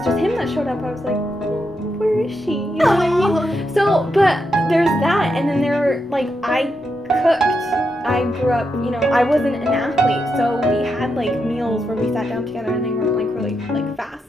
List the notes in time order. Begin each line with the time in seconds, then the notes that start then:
0.06 E2 G#4 E5
0.40 B2
0.74 D#3
1.07 G#3 D#5
1.41 D#3 G#4 D#5
1.78 G#3
2.13 B2
2.48 G#3
2.83 C#2
3.18 G#2
3.52 C#3
3.86 E3 E5
4.21 C#3
4.53 E3 G#5
4.86 G#2 A#5
5.17 G#5
5.21 E3
5.54 B2
5.86 F#3
6.19 B3
6.48 D#4 D#5
6.83 B3
7.10 D#4 F#5
7.41 G#5
7.45 F#3
7.72 F#5
7.77 D#4
8.08 F#2
8.42 C#3
8.74 A#3
9.02 C#5
9.06 C#4
9.37 A#3
9.66 C#4 E5
9.98 C#3 F#5
10.34 C#4
10.63 E2 D#5
10.67 G#4
10.97 B2
11.27 C#5
11.31 D#3
11.65 G#3
11.97 B2 D#4 B4
12.34 F#3
12.67 B2 F#4
13.01 F#3 B3 D#4
13.37 G#2
13.69 D#3 C#4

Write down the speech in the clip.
just him that showed up, I was like, oh, where is she? You know what I mean? So, but there's that, and then there were like I cooked. I grew up, you know, I wasn't an athlete, so we had like meals where we sat down together, and they weren't like really like fast.